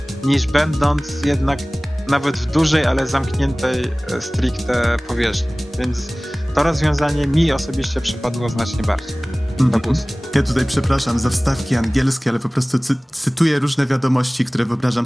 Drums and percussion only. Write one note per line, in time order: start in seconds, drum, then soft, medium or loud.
0.09 mid tom medium
0.09 open hi-hat medium
0.09 muted conga soft
0.09 high conga loud
0.09 shaker medium
0.23 closed hi-hat soft
0.23 shaker soft
0.34 kick loud
0.34 closed hi-hat medium
0.34 shaker medium
0.48 closed hi-hat soft
0.48 muted conga medium
0.48 shaker soft
0.58 open hi-hat medium
0.58 high conga loud
0.58 shaker medium
0.73 closed hi-hat soft
0.73 shaker soft
0.84 kick loud
0.84 closed hi-hat medium
0.84 muted conga soft
0.84 shaker medium
0.98 finger snap medium
0.98 closed hi-hat soft
0.98 shaker soft
1.09 open hi-hat medium
1.09 shaker medium
1.23 finger snap medium
1.23 closed hi-hat soft
1.23 mid tom loud
1.23 muted conga soft
1.23 high conga medium
1.23 shaker soft
1.34 kick loud
1.34 closed hi-hat medium
1.34 shaker medium
1.48 mid tom medium
1.48 high conga medium
1.48 shaker soft
1.59 open hi-hat medium
1.59 high conga medium
1.59 shaker medium
1.73 closed hi-hat soft
1.73 muted conga soft
1.73 shaker soft
1.84 finger snap medium
1.84 kick loud
1.84 closed hi-hat medium
1.84 shaker medium
1.98 closed hi-hat soft
1.98 high conga medium
1.98 shaker soft
2.09 mid tom medium
2.09 open hi-hat medium
2.09 muted conga soft
2.09 shaker medium
2.24 closed hi-hat soft
2.24 shaker soft
2.34 finger snap medium
2.34 kick loud
2.34 closed hi-hat medium
2.34 high conga medium
2.34 shaker medium
2.48 muted conga medium
2.48 shaker soft
2.59 open hi-hat medium
2.59 shaker medium
2.73 low conga medium
2.73 shaker soft
2.84 kick loud
2.84 closed hi-hat medium
2.84 muted conga medium
2.84 shaker soft
2.99 finger snap medium
2.99 closed hi-hat soft
2.99 low conga medium
2.99 shaker soft
3.09 open hi-hat medium
3.09 shaker medium
3.23 closed hi-hat soft
3.23 mid tom loud
3.23 muted conga soft
3.23 high conga medium
3.23 shaker soft
3.34 kick loud
3.34 closed hi-hat medium
3.34 shaker soft
3.48 mid tom medium
3.48 high conga medium
3.48 shaker soft
3.58 open hi-hat medium
3.58 high conga loud
3.58 shaker medium
3.74 closed hi-hat soft
3.74 muted conga medium
3.74 shaker soft
3.83 finger snap medium
3.83 kick loud
3.83 closed hi-hat medium
3.83 high conga medium
3.83 shaker soft
3.99 closed hi-hat soft
3.99 shaker soft
4.08 mid tom medium
4.08 open hi-hat medium
4.08 muted conga soft
4.08 high conga loud
4.08 shaker medium
4.24 closed hi-hat soft
4.24 shaker soft
4.34 kick loud
4.34 closed hi-hat medium
4.34 shaker soft
4.49 closed hi-hat soft
4.49 muted conga medium
4.49 shaker soft
4.59 open hi-hat medium
4.59 high conga loud
4.59 shaker medium
4.74 closed hi-hat soft
4.74 shaker soft
4.83 kick loud
4.83 closed hi-hat medium
4.83 muted conga soft
4.83 shaker soft
4.99 finger snap medium
4.99 closed hi-hat soft
4.99 shaker soft
5.09 open hi-hat medium
5.09 shaker medium
5.24 finger snap medium
5.24 closed hi-hat soft
5.24 mid tom loud
5.24 muted conga soft
5.24 high conga medium
5.24 shaker soft
5.34 kick loud
5.34 closed hi-hat medium
5.34 shaker soft
5.48 mid tom medium
5.48 high conga medium
5.48 shaker soft
5.59 open hi-hat medium
5.59 high conga loud
5.59 shaker medium
5.73 closed hi-hat soft
5.73 muted conga medium
5.73 shaker soft
5.84 finger snap medium
5.84 kick loud
5.84 closed hi-hat medium
5.98 closed hi-hat soft
5.98 high conga medium
5.98 shaker soft
6.09 mid tom medium
6.09 open hi-hat medium
6.09 muted conga soft
6.09 shaker medium
6.24 closed hi-hat soft
6.24 shaker soft
6.34 finger snap medium
6.34 kick loud
6.34 closed hi-hat medium
6.34 high conga medium
6.34 shaker soft
6.48 muted conga soft
6.48 shaker soft
6.59 open hi-hat loud
6.59 shaker medium
6.73 low conga medium
6.73 shaker soft
6.84 kick loud
6.84 closed hi-hat medium
6.84 muted conga medium
6.84 shaker soft
6.98 finger snap medium
6.98 closed hi-hat soft
6.98 low conga medium
6.98 shaker soft
7.09 open hi-hat loud
7.09 shaker medium
7.23 finger snap medium
7.23 kick medium
7.23 closed hi-hat soft
7.23 mid tom medium
7.23 muted conga soft
7.23 high conga medium
7.34 kick loud
7.34 closed hi-hat medium
7.34 shaker soft
7.49 closed hi-hat soft
7.49 mid tom medium
7.49 high conga medium
7.49 shaker soft
7.59 open hi-hat medium
7.59 high conga loud
7.59 shaker medium
7.73 closed hi-hat soft
7.73 muted conga medium
7.73 shaker soft
7.84 finger snap medium
7.84 kick loud
7.84 closed hi-hat medium
7.84 high conga medium
7.84 shaker medium
7.99 closed hi-hat soft
7.99 shaker soft
8.09 mid tom medium
8.09 open hi-hat medium
8.09 muted conga soft
8.09 high conga loud
8.09 shaker medium
8.24 closed hi-hat soft
8.24 low conga medium
8.24 shaker soft
8.34 closed hi-hat medium
8.34 high tom medium
8.34 shaker medium
8.48 closed hi-hat soft
8.48 high tom medium
8.48 muted conga medium
8.48 low conga medium
8.48 shaker soft
8.59 open hi-hat loud
8.59 high conga loud
8.59 shaker medium
8.74 closed hi-hat soft
8.74 mid tom medium
8.74 shaker soft
8.84 kick loud
8.84 closed hi-hat medium
8.84 low bongo medium
8.84 muted conga soft
8.84 shaker medium
8.98 finger snap loud
8.98 closed hi-hat soft
8.98 high bongo medium
8.98 shaker soft
9.09 open hi-hat loud
9.09 shaker loud
9.23 finger snap medium
9.23 closed hi-hat soft
9.23 mid tom medium
9.23 low bongo medium
9.23 muted conga soft
9.23 high conga medium
9.23 shaker soft
9.34 kick loud
9.34 closed hi-hat medium
9.34 shaker medium
9.48 mid tom medium
9.48 high conga medium
9.48 shaker soft
9.58 open hi-hat loud
9.58 low bongo medium
9.58 high conga loud
9.58 shaker medium
9.73 closed hi-hat soft
9.73 muted conga medium
9.73 shaker soft
9.84 finger snap loud
9.84 kick loud
9.84 closed hi-hat medium
9.84 shaker medium
9.98 closed hi-hat soft
9.98 high bongo medium
9.98 high conga loud
9.98 shaker soft
10.08 mid tom medium
10.08 open hi-hat loud
10.08 muted conga soft
10.08 shaker medium
10.23 closed hi-hat soft
10.23 high bongo medium
10.23 shaker soft
10.34 finger snap medium
10.34 kick loud
10.34 closed hi-hat medium
10.34 high conga medium
10.34 shaker medium
10.48 muted conga medium
10.48 shaker soft
10.59 open hi-hat loud
10.59 shaker loud
10.73 low conga loud
10.73 shaker soft
10.84 kick loud
10.84 closed hi-hat medium
10.84 low bongo medium
10.84 muted conga medium
10.84 shaker medium
10.98 finger snap loud
10.98 closed hi-hat soft
10.98 high bongo medium
10.98 low conga medium
10.98 shaker soft
11.09 open hi-hat medium
11.09 shaker loud
11.23 closed hi-hat soft
11.23 mid tom medium
11.23 low bongo loud
11.23 muted conga soft
11.23 high conga medium
11.23 shaker soft
11.34 kick loud
11.34 closed hi-hat medium
11.34 shaker medium
11.49 mid tom medium
11.49 high conga medium
11.49 shaker soft
11.59 open hi-hat medium
11.59 low bongo medium
11.59 high conga loud
11.59 shaker medium
11.73 closed hi-hat soft
11.73 muted conga medium
11.73 shaker soft
11.83 finger snap loud
11.83 kick loud
11.83 closed hi-hat medium
11.83 high conga medium
11.83 shaker medium
11.99 closed hi-hat soft
11.99 shaker soft